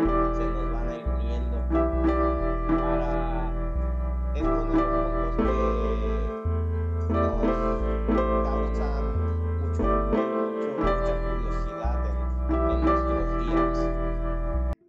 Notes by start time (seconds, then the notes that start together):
0.00 E3 E4
0.04 E1 G4
0.09 D5
1.05 B1
1.70 E3 E4 G4
1.75 E5
1.92 B1
2.04 E3 E4 G4
2.08 D5
2.40 E1
2.69 E3 E4
2.75 G4 D5
3.75 B1
4.40 D1 E3 E4 G4
4.44 E5
4.74 E3 E4 G4
4.78 D5
5.10 E1
5.39 A3 E4
5.43 A1 G4
5.48 C5
6.45 E2
7.09 A3 E4 G4
7.14 D5
7.32 E1
7.43 A3 E4 G4
7.48 C5
7.80 A1
8.08 A3 E4
8.14 G4 C5
9.14 E2
9.79 G1 A3 E4 G4
9.84 D5
10.13 A3 E4 G4
10.17 C5
10.78 E3 E4
10.83 E1 G4
10.87 D5
11.84 B1
12.49 E3 E4 G4
12.54 E5
12.71 B1
12.82 E3 E4 G4
12.87 D5
13.19 E1
13.48 E3 E4
13.54 G4 D5
14.53 B1